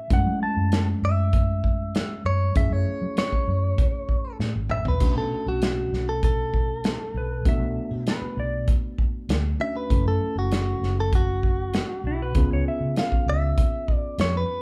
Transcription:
0.10 0.23 F#2 loud
0.10 2.52 G#3 medium
0.10 2.52 A3 medium
0.10 2.52 C#4 medium
0.10 2.52 E4 medium
0.10 0.42 F#5 medium
0.10 kick loud
0.10 closed hi-hat medium
0.26 0.38 F#3 medium
0.43 0.87 A5 medium
0.56 0.94 F#2 medium
0.72 snare loud
0.72 closed hi-hat medium
1.02 2.01 F#2 medium
1.02 2.23 E5 medium
1.33 kick loud
1.33 closed hi-hat medium
1.64 kick medium
1.95 snare loud
1.95 closed hi-hat medium
2.25 2.50 F#2 medium
2.25 2.55 C#5 medium
2.55 2.68 F#2 medium
2.55 4.96 A3 medium
2.55 4.96 C#4 medium
2.55 4.96 E4 medium
2.55 4.97 G#4 medium
2.55 2.73 E5 medium
2.55 kick loud
2.55 closed hi-hat medium
2.71 2.83 F#2 medium
2.71 3.16 C#5 medium
3.02 3.14 F#3 medium
3.17 4.37 C#5 medium
3.17 snare loud
3.17 closed hi-hat medium
3.32 muted fingered electric bass stroke soft
3.32 kick medium
3.48 3.72 F#2 medium
3.78 kick loud
3.78 closed hi-hat medium
4.09 kick medium
4.39 4.52 A2 medium
4.39 snare medium
4.55 4.69 G#1 medium
4.69 4.84 A1 medium
4.69 4.86 E5 medium
4.69 mid tom medium
4.85 4.99 B1 medium
4.85 5.17 B4 medium
4.85 floor tom medium
5.00 5.13 B1 loud
5.00 7.41 A3 medium
5.00 7.41 C#4 medium
5.00 7.41 D4 medium
5.00 7.41 F#4 medium
5.00 kick loud
5.00 closed hi-hat medium
5.00 splash medium
5.16 5.28 B2 medium
5.16 5.47 A4 medium
5.46 5.83 B1 medium
5.46 6.07 F#4 medium
5.62 snare loud
5.62 closed hi-hat medium
5.92 6.91 B1 medium
5.92 snare soft
6.09 6.23 A4 medium
6.23 8.03 A4 medium
6.23 kick loud
6.23 closed hi-hat medium
6.54 kick medium
6.84 snare loud
6.84 closed hi-hat medium
7.14 7.39 B1 medium
7.14 7.46 B4 medium
7.45 7.58 B1 medium
7.45 9.56 A3 medium
7.45 9.56 B3 medium
7.45 9.56 D4 medium
7.45 9.56 F#4 medium
7.45 8.06 E5 medium
7.45 kick medium
7.45 closed hi-hat medium
7.60 7.73 B1 medium
7.91 8.03 B2 medium
8.07 8.38 B4 medium
8.07 snare loud
8.07 closed hi-hat medium
8.21 muted fingered electric bass stroke soft
8.37 8.62 B1 loud
8.37 8.68 D5 medium
8.68 kick loud
8.68 closed hi-hat medium
8.98 kick medium
9.29 9.54 D2 medium
9.29 snare loud
9.29 closed hi-hat medium
9.60 9.89 A3 soft
9.60 9.89 C#4 soft
9.60 9.90 D4 soft
9.60 9.90 F#4 soft
9.60 9.75 E5 loud
9.77 10.05 B4 medium
9.90 10.03 F#1 loud
9.90 12.31 A3 medium
9.90 12.31 C#4 medium
9.90 12.31 E4 medium
9.90 12.31 A4 medium
9.90 kick loud
9.90 closed hi-hat medium
10.05 10.17 F#2 medium
10.05 10.36 A4 medium
10.35 10.73 F#1 medium
10.35 10.97 F#4 medium
10.52 snare loud
10.52 closed hi-hat medium
10.81 11.81 F#1 medium
10.81 snare soft
11.00 11.14 A4 medium
11.13 12.33 F#4 medium
11.13 kick loud
11.13 closed hi-hat medium
11.43 kick medium
11.74 snare loud
11.74 closed hi-hat medium
12.04 12.29 B1 medium
12.04 12.21 E4 medium
12.22 12.51 B4 medium
12.35 12.48 C#2 medium
12.35 14.61 B3 medium
12.35 14.61 C#4 medium
12.35 14.61 F4 medium
12.35 14.61 G#4 medium
12.35 kick loud
12.35 closed hi-hat medium
12.50 12.62 C#2 medium
12.50 12.67 C#5 medium
12.68 12.97 E5 medium
12.80 12.93 C#3 medium
12.96 13.27 F5 medium
12.96 snare loud
12.96 closed hi-hat medium
13.12 muted fingered electric bass stroke soft
13.12 kick medium
13.26 13.51 C#2 medium
13.26 13.94 E5 medium
13.58 kick loud
13.58 closed hi-hat medium
13.88 kick medium
13.94 14.17 D5 medium
14.18 14.43 F2 medium
14.18 14.35 C#5 medium
14.18 snare loud
14.18 closed hi-hat medium
14.37 14.61 B4 medium

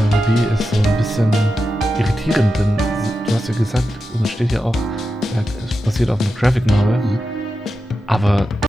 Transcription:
0.00 0.86 A#2 medium
0.00 0.86 G#3 medium
0.00 0.86 D4 medium
0.00 0.32 F4 medium
0.00 0.31 D5 loud
0.11 0.81 G#4 medium
0.11 0.81 F5 medium
0.11 kick medium
0.11 ride medium
0.11 tambourine soft
0.23 ride medium
0.23 tambourine soft
0.35 snare medium
0.35 tambourine medium
0.60 snare loud
0.60 tambourine soft
0.72 snare medium
0.84 1.54 D3 medium
0.84 1.54 D#3 soft
0.84 1.54 G3 medium
0.84 1.30 G4 medium
0.84 1.35 D#5 medium
0.84 kick loud
0.84 closed hi-hat medium
0.84 tambourine soft
1.08 closed hi-hat medium
1.08 tambourine medium
1.32 1.79 A#4 medium
1.32 1.78 F5 medium
1.32 snare loud
1.32 closed hi-hat medium
1.32 tambourine medium
1.57 1.79 D#3 soft
1.57 1.79 G3 soft
1.57 1.79 D4 medium
1.57 kick medium
1.57 closed hi-hat medium
1.57 tambourine soft
1.81 2.28 A#4 medium
1.81 2.26 G5 loud
1.81 kick medium
1.81 closed hi-hat medium
1.81 tambourine soft
1.94 snare soft
2.06 kick medium
2.06 closed hi-hat medium
2.06 tambourine soft
2.19 tambourine soft
2.29 2.76 G4 medium
2.29 2.80 D#5 medium
2.29 snare loud
2.29 closed hi-hat loud
2.29 tambourine medium
2.55 kick medium
2.55 closed hi-hat medium
2.55 tambourine soft
2.78 3.11 D#3 medium
2.78 3.12 G3 medium
2.78 3.12 D4 medium
2.78 3.49 G4 medium
2.78 3.48 D5 medium
2.78 kick loud
2.78 closed hi-hat medium
2.78 tambourine soft
3.04 closed hi-hat medium
3.04 tambourine medium
3.28 snare loud
3.28 closed hi-hat medium
3.28 tambourine medium
3.53 closed hi-hat medium
3.53 tambourine soft
3.65 tambourine soft
3.76 kick loud
3.76 closed hi-hat loud
3.76 tambourine soft
3.88 snare soft
4.01 closed hi-hat medium
4.01 tambourine soft
4.13 tambourine soft
4.25 snare loud
4.25 closed hi-hat loud
4.25 tambourine medium
4.50 kick medium
4.50 closed hi-hat medium
4.50 tambourine medium
4.74 5.06 G#2 medium
4.74 5.06 F3 medium
4.74 5.07 C4 medium
4.74 kick loud
4.74 closed hi-hat medium
4.74 tambourine soft
4.74 swell medium
4.98 closed hi-hat medium
4.98 tambourine soft
5.22 snare loud
5.22 closed hi-hat medium
5.22 tambourine medium
5.35 tambourine soft
5.47 kick medium
5.47 closed hi-hat medium
5.47 tambourine soft
5.59 tambourine soft
5.71 kick loud
5.71 closed hi-hat loud
5.71 tambourine soft
5.84 snare soft
5.96 kick medium
5.96 closed hi-hat medium
5.96 tambourine soft
6.08 tambourine soft
6.20 snare loud
6.20 closed hi-hat medium
6.20 tambourine medium
6.44 kick medium
6.44 closed hi-hat medium
6.44 tambourine soft
6.68 8.35 G#2 medium
6.68 8.35 F3 medium
6.68 8.35 C4 medium
6.68 kick loud
6.68 crash medium
7.66 snare medium
7.90 high tom medium
8.15 mid tom medium
8.27 mid tom medium
8.38 floor tom loud
8.51 floor tom medium
8.62 8.67 D#2 medium
8.62 8.67 A#2 medium
8.62 8.67 D4 medium
8.62 8.67 D#4 medium
8.62 8.67 G4 medium
8.62 8.67 A#4 medium
8.62 8.67 D5 loud
8.62 kick loud
8.62 crash loud
8.62 tambourine soft
8.62 impact medium

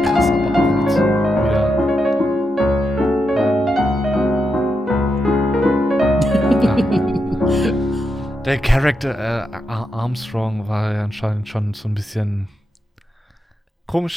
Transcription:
0.00 0.14 G#3 soft
0.00 0.14 C#4 soft
0.00 0.15 F4 soft
0.06 0.16 G#5 medium
0.16 0.55 A#1 medium
0.16 0.52 G#3 soft
0.16 0.52 C#4 soft
0.16 0.53 F4 soft
0.16 0.53 F5 medium
0.54 0.95 G#1 medium
0.54 0.92 G#3 soft
0.54 0.93 C#4 soft
0.54 0.93 F4 soft
0.54 0.86 F5 medium
0.86 0.96 C#5 medium
0.96 1.34 G#1 medium
0.96 1.32 G#3 soft
0.96 1.32 D#4 soft
0.96 1.33 F#4 soft
0.96 1.25 C5 medium
1.24 1.35 D#5 medium
1.36 1.76 C#2 soft
1.36 1.44 C#5 soft
1.45 1.53 D#5 soft
1.53 1.61 C#5 medium
1.62 1.71 D#5 soft
1.70 1.79 C#5 soft
1.77 2.15 G#3 soft
1.77 2.15 C#4 soft
1.77 2.16 F4 soft
1.77 1.89 D#5 soft
1.88 1.98 C#5 medium
1.98 2.07 D#5 soft
2.05 2.39 C#5 medium
2.19 2.55 G#3 soft
2.19 2.56 C#4 soft
2.19 2.56 F4 soft
2.57 2.98 C#2 soft
2.57 2.98 C#5 medium
2.97 3.35 A3 soft
2.97 3.35 C#4 soft
2.97 3.36 F#4 soft
2.97 3.28 A4 medium
3.28 3.39 C#5 medium
3.36 3.74 A3 soft
3.36 3.74 C#4 soft
3.36 3.74 F#4 soft
3.36 3.67 D#5 medium
3.67 3.77 F5 medium
3.76 4.14 C#2 soft
3.76 4.05 F#5 medium
4.04 4.12 D#5 medium
4.14 4.49 G#3 soft
4.14 4.49 C4 soft
4.14 4.50 F#4 soft
4.14 4.70 D#5 medium
4.53 4.85 G#3 soft
4.53 4.85 C4 soft
4.53 4.85 F#4 soft
4.87 5.25 C#2 medium
4.87 5.25 B4 medium
5.25 5.60 G#3 soft
5.25 5.61 C#4 soft
5.25 5.61 F4 soft
5.25 5.54 G#4 medium
5.54 5.63 A#4 medium
5.62 5.97 G#3 soft
5.62 5.97 C#4 soft
5.62 5.98 F4 soft
5.62 5.90 B4 medium
5.90 6.00 C#5 medium
5.99 6.42 C#2 medium
5.99 6.31 D#5 medium
6.31 6.40 C#5 medium
6.41 6.86 A3 soft
6.41 6.87 C#4 soft
6.41 6.87 F#4 soft
6.41 7.16 C#5 medium
6.90 7.39 A3 soft
6.90 7.38 C#4 soft
6.90 7.39 F#4 soft
7.40 11.56 C#2 soft
7.40 11.56 G#2 soft
7.40 11.56 F3 soft
7.40 11.56 G#3 soft
7.40 11.57 C#4 soft
7.40 11.57 F4 soft
7.40 11.55 C#5 soft

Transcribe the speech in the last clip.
krass, aber auch jetzt wieder. Ähm. Ach, egal, nein. Der Charakter äh, Ar- Armstrong war ja anscheinend schon so ein bisschen komisch